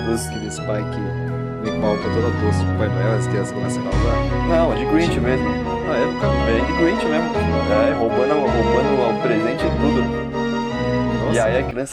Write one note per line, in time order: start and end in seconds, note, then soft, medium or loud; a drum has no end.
0.00 0.53 D#2 medium
0.00 0.54 D#2 medium
0.00 0.59 D#3 medium
0.00 0.54 A#3 medium
0.00 0.59 A#3 soft
0.00 0.47 D#4 medium
0.00 0.54 D#4 medium
0.00 0.39 F#4 soft
0.00 0.52 F#4 medium
0.00 0.54 F#4 medium
0.00 0.29 A#4 medium
0.00 0.53 A#4 medium
0.00 0.59 D#5 medium
0.00 0.53 F#5 medium
0.00 0.20 F#5 medium
0.00 0.22 G#5 medium
0.00 0.20 G#6 loud
0.12 0.59 A#5 medium
0.20 0.58 F#5 medium
0.20 0.59 F#5 medium
0.20 0.57 F#6 loud
0.30 0.59 A#4 medium
0.40 0.59 F#4 medium
0.48 0.59 D#4 medium
0.56 1.66 E1 medium
0.56 1.66 E2 medium
0.56 1.68 E3 medium
0.56 1.62 G#3 medium
0.56 1.62 B3 medium
0.56 2.40 B3 medium
0.56 1.62 G#4 medium
0.56 2.03 G#4 medium
0.56 1.62 B4 medium
0.56 0.75 E5 medium
0.56 0.94 E5 medium
0.56 0.64 E6 medium
0.66 1.56 G#3 medium
0.74 0.92 B3 medium
0.74 1.11 B4 medium
0.74 1.11 B5 medium
0.84 1.39 G#4 medium
0.93 1.47 B3 medium
0.93 1.30 G#5 medium
1.02 1.20 B4 medium
1.12 1.29 G#5 medium
1.21 2.41 B4 medium
1.29 1.67 E5 medium
1.29 2.04 G#5 medium
1.40 2.04 G#4 medium
1.49 1.84 B3 medium
1.57 1.75 G#3 medium
1.65 2.00 F1 medium
1.65 2.00 F2 medium
1.65 2.04 F3 medium
1.65 2.00 G#3 medium
1.65 2.00 B3 medium
1.65 2.00 F4 medium
1.65 2.00 B4 medium
1.65 1.87 D5 loud
1.65 2.02 D5 medium
1.65 1.74 D6 loud
1.76 2.04 G#3 medium
1.85 2.30 B3 medium
1.85 2.01 C#5 loud
1.85 2.02 C#6 loud
1.94 2.04 F4 medium
2.02 2.38 F#1 medium
2.02 2.38 F#2 medium
2.02 2.39 F#2 medium
2.02 2.38 F#3 medium
2.02 2.39 B3 loud
2.02 2.39 D#4 medium
2.02 2.38 F#4 medium
2.02 2.22 B4 loud
2.02 2.76 D#5 medium
2.02 2.21 B5 loud
2.12 2.41 D#3 medium
2.20 2.57 F#3 medium
2.20 2.40 A#4 loud
2.20 2.40 A#5 loud
2.31 2.42 B3 medium
2.38 2.77 F#1 medium
2.38 2.77 F#2 medium
2.38 2.79 F#2 medium
2.38 2.75 F#3 medium
2.38 3.54 F#3 medium
2.38 2.77 C#4 medium
2.38 2.78 C#4 medium
2.38 2.75 F#4 medium
2.38 2.57 G#4 medium
2.38 2.59 G#5 loud
2.49 2.79 C#3 medium
2.58 2.96 F#3 medium
2.58 2.78 A#4 medium
2.58 2.67 A#5 loud
2.68 2.79 C#4 medium
2.76 3.73 B1 medium
2.76 3.54 B2 medium
2.76 2.83 B2 soft
2.76 3.92 B2 medium
2.76 3.52 F#3 medium
2.76 3.53 B3 medium
2.76 3.53 D#4 medium
2.76 3.73 D#4 medium
2.76 3.70 F#4 medium
2.76 3.53 B4 medium
2.76 3.71 D#5 medium
2.76 3.53 B5 loud
2.84 2.91 B2 soft
2.84 4.30 B3 medium
2.92 2.99 B2 soft
2.97 3.07 B2 soft
2.97 3.82 F#3 medium
3.07 3.15 B2 soft
3.07 3.25 D#4 medium
3.16 3.22 B2 medium
3.16 3.63 F#4 medium
3.23 3.30 B2 medium
3.23 3.73 D#4 medium
3.31 3.38 B2 medium
3.36 3.46 B2 medium
3.36 3.53 D#5 medium
3.45 3.53 B2 medium
3.45 6.23 F#5 medium
3.53 3.61 B2 medium
3.53 3.89 B3 medium
3.53 3.89 B4 medium
3.53 6.23 D#5 medium
3.53 3.89 B5 medium
3.53 3.90 B5 medium
3.63 3.70 B2 medium
3.63 4.67 F#4 soft
3.71 3.77 B2 loud
3.71 4.49 D#4 medium
3.78 3.86 B2 loud
3.83 4.11 F#3 medium
3.90 4.24 B1 medium
3.90 5.08 B2 medium
3.90 4.01 F#3 medium
3.90 4.29 C#4 medium
3.90 4.30 C#4 loud
3.90 4.09 D#4 medium
3.90 4.09 F#4 medium
3.90 4.30 C#5 loud
3.90 4.01 D#5 medium
3.90 4.29 C#6 loud
3.90 4.30 C#6 loud
3.90 concert bass drum medium
3.90 crash medium
4.10 4.20 F#3 medium
4.10 6.23 F#3 medium
4.10 4.19 D#5 medium
4.29 4.39 F#3 medium
4.29 4.67 B3 loud
4.29 4.67 B3 medium
4.29 5.25 B3 medium
4.29 4.69 B4 loud
4.29 4.39 D#5 medium
4.29 4.70 B5 loud
4.29 4.69 B5 loud
4.49 4.59 F#3 medium
4.49 4.86 D#4 medium
4.49 4.58 D#5 medium
4.67 4.78 F#3 medium
4.67 5.06 G#3 medium
4.67 5.63 F#4 medium
4.67 5.06 G#4 loud
4.67 4.78 D#5 medium
4.67 5.09 G#5 loud
4.67 5.06 G#5 loud
4.87 4.97 F#3 medium
4.87 5.44 D#4 medium
4.87 4.96 D#5 medium
5.05 5.39 D#2 medium
5.05 6.22 D#3 medium
5.05 5.60 D#3 loud
5.05 5.25 F#3 medium
5.05 5.26 F#3 medium
5.05 5.16 F#3 medium
5.05 5.24 D#4 medium
5.05 5.24 F#4 medium
5.05 5.14 F#4 medium
5.05 5.14 D#5 medium
5.05 5.27 F#5 medium
5.05 5.26 F#5 loud
5.24 5.34 F#3 medium
5.24 5.63 B3 loud
5.24 6.58 B3 medium
5.24 5.63 B3 loud
5.24 5.64 B4 medium
5.24 5.34 D#5 medium
5.24 5.63 B5 medium
5.24 5.64 B5 loud
5.45 5.54 F#3 medium
5.45 6.23 D#4 medium
5.45 5.54 D#5 medium
5.63 5.73 F#3 medium
5.63 5.83 A#3 loud
5.63 6.01 F#4 medium
5.63 5.84 A#4 medium
5.63 5.74 D#5 medium
5.63 5.83 A#5 loud
5.82 5.92 F#3 medium
5.82 6.21 B3 loud
5.82 6.20 B3 medium
5.82 7.36 B4 medium
5.82 6.22 B4 loud
5.82 5.91 D#5 medium
5.82 6.20 B5 loud
5.82 6.24 B5 loud
6.02 6.11 F#3 medium
6.02 6.23 F#4 medium
6.02 6.10 D#5 medium
6.20 6.53 C#2 loud
6.20 7.36 C#3 medium
6.20 6.30 G#3 medium
6.20 6.58 C#4 loud
6.20 6.38 E4 medium
6.20 6.38 G#4 medium
6.20 6.58 C#5 loud
6.20 6.29 E5 medium
6.20 6.59 C#6 loud
6.20 6.60 C#6 loud
6.39 6.48 G#3 medium
6.39 7.52 G#3 medium
6.39 6.48 E5 medium
6.58 6.67 G#3 medium
6.58 6.96 B3 loud
6.58 7.36 B3 medium
6.58 6.97 B3 loud
6.58 6.96 B4 loud
6.58 6.67 E5 medium
6.58 6.99 B5 loud
6.58 6.96 B5 loud
6.75 6.87 G#3 medium
6.75 7.13 E4 medium
6.75 6.84 E5 medium
6.95 7.05 G#3 medium
6.95 7.33 A#3 loud
6.95 7.90 G#4 medium
6.95 7.33 A#4 loud
6.95 7.04 E5 medium
6.95 7.35 A#5 loud
6.95 7.34 A#5 loud
7.15 7.24 G#3 medium
7.15 7.71 E4 medium
7.15 7.24 E5 medium
7.33 7.66 E2 loud
7.33 8.47 E3 loud
7.33 7.53 G#3 loud
7.33 7.43 G#3 loud
7.33 7.53 G#3 loud
7.33 7.52 E4 loud
7.33 7.53 G#4 loud
7.33 7.52 G#4 loud
7.33 7.42 E5 medium
7.33 7.52 G#5 loud
7.33 7.54 G#5 loud
7.52 7.61 G#3 medium
7.52 8.64 G#3 medium
7.52 7.90 C#4 loud
7.52 7.90 C#5 loud
7.52 7.61 E5 medium
7.52 7.83 C#6 loud
7.52 7.91 C#6 loud
7.71 7.79 G#3 medium
7.71 8.08 E4 medium
7.71 7.80 E5 medium
7.90 8.00 G#3 medium
7.90 8.27 G#4 medium
7.90 7.98 E5 medium
8.08 8.17 G#3 medium
8.08 8.43 G#3 loud
8.08 8.44 G#3 loud
8.08 9.01 E4 medium
8.08 8.43 G#4 loud
8.08 8.18 E5 medium
8.08 8.46 G#5 loud
8.08 8.44 G#5 loud
8.28 8.36 G#3 medium
8.28 8.37 E5 medium
8.45 8.77 C#2 loud
8.45 9.57 C#3 medium
8.45 8.55 G#3 loud
8.45 8.83 A#3 loud
8.45 8.84 A#3 loud
8.45 8.64 E4 loud
8.45 8.64 G#4 loud
8.45 8.83 A#4 loud
8.45 8.55 E5 medium
8.45 8.85 A#5 loud
8.45 8.84 A#5 loud
8.64 8.73 G#3 medium
8.64 9.60 G#3 medium
8.64 8.74 E5 medium
8.83 9.21 G#3 loud
8.83 8.92 G#3 medium
8.83 9.21 G#3 loud
8.83 9.95 A#3 medium
8.83 9.21 G#4 loud
8.83 8.91 E5 medium
8.83 9.21 G#5 loud
9.02 9.10 G#3 medium
9.02 9.11 E5 medium
9.20 9.58 E3 loud
9.20 9.29 G#3 medium
9.20 9.58 E4 loud
9.20 9.60 G#4 medium
9.20 9.29 E5 medium
9.20 9.58 E5 loud
9.20 9.59 E5 loud
9.39 9.48 G#3 medium
9.39 9.60 E4 medium
9.39 9.48 E5 medium
9.58 9.90 C#2 loud
9.58 10.73 C#3 loud
9.58 9.77 D#3 loud
9.58 9.67 G3 medium
9.58 9.77 D#4 loud
9.58 9.76 D#4 medium
9.58 9.76 G4 medium
9.58 9.64 D#5 loud
9.58 9.67 D#5 medium
9.58 9.77 D#5 loud
9.76 10.72 G3 medium
9.76 9.86 G3 medium
9.76 10.13 A#3 loud
9.76 10.14 A#3 loud
9.76 10.14 A#4 loud
9.76 9.85 D#5 medium
9.76 10.14 A#5 loud
9.95 10.05 G3 medium
9.95 10.72 A#3 medium
9.95 10.04 D#5 medium
10.13 10.23 G3 medium
10.13 10.50 D#4 medium
10.13 10.22 D#5 medium
10.32 10.42 G3 medium
10.32 10.68 A#3 medium
10.32 10.69 A#3 loud
10.32 10.72 G4 medium
10.32 10.68 A#4 loud
10.32 10.41 D#5 medium
10.32 10.69 A#5 loud
10.32 10.74 A#5 loud
10.51 10.61 G3 medium
10.51 11.27 D#4 medium
10.51 10.61 D#5 medium
10.70 11.43 B1 medium
10.70 11.49 B2 medium
10.70 11.48 G#3 medium
10.70 11.09 B3 loud
10.70 11.10 B3 medium
10.70 11.43 D#4 medium
10.70 11.43 G#4 medium
10.70 11.09 B4 loud
10.70 11.48 D#5 medium
10.70 11.09 B5 loud
10.70 11.10 B5 loud
10.90 11.49 B3 medium
11.09 11.71 G#3 medium
11.09 11.17 A#3 loud
11.09 11.28 A#3 medium
11.09 11.28 A#4 loud
11.09 11.29 A#5 loud
11.09 11.28 A#5 loud
11.27 11.46 G#3 medium
11.27 11.47 G#3 medium
11.27 11.49 D#4 medium
11.27 11.47 G#4 medium
11.27 11.47 G#5 medium
11.45 11.71 C#2 medium
11.45 11.71 C#3 medium
11.45 11.71 F#3 medium
11.45 11.71 A#3 medium
11.45 11.71 E4 medium
11.45 11.71 F#4 medium
11.45 11.71 A#4 medium
11.45 11.71 E5 medium
11.45 11.71 F#5 loud
11.45 11.71 F#5 medium
11.66 11.71 E4 medium
11.66 11.71 G#4 medium